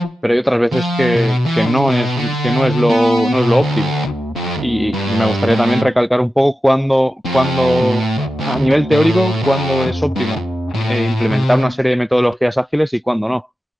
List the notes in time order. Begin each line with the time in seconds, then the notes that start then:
0.73 F3
1.15 B2
1.46 E3
1.66 D3
1.89 B2
2.17 D3
2.89 B3
3.33 B2
3.62 D2
4.05 D2
4.36 F2
4.57 D2
4.94 G2
5.50 A2
7.25 F2
7.82 A2
8.18 D2
8.40 D2
8.56 D2
8.71 D2
8.92 A2
9.43 F2
9.86 F2
10.16 G2
10.36 F2
10.74 A2
11.32 C3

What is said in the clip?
pero hay otras veces que, no, es, que no, es lo, no es lo óptimo. Y, me gustaría también recalcar un poco cuando, cuando a nivel teórico, cuándo es óptimo eh, implementar una serie de metodologías ágiles y cuándo no,